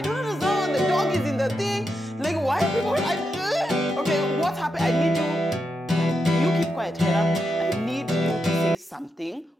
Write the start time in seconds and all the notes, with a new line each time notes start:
0.04 D3
0.41 D3 A3 D4 F#4
0.77 D3 A3 D4 F#4
1.14 A2
1.50 B2
1.87 A2
2.24 G2
2.59 D3 G3 B3 G4
2.80 B3 G4
2.96 D3 G3 B3 G4
3.17 B3 G4
3.33 D3
3.69 D3 G3 B3 G4
3.89 B3 G4
4.05 D3 G3 B3 G4
4.43 E2
4.79 E3 G3 B3 E4
5.15 E3 G3 B3 E4
5.52 B2
5.89 E3 G3 B3 E4
6.09 B3 E4
6.25 E3 G3 B3 E4
6.62 E2
6.99 E3 G3 B3 E4
7.35 E3 G3 B3 E4
7.72 B2
8.08 E3 G3 B3 E4
8.28 B3 E4
8.44 E3 G3 B3 E4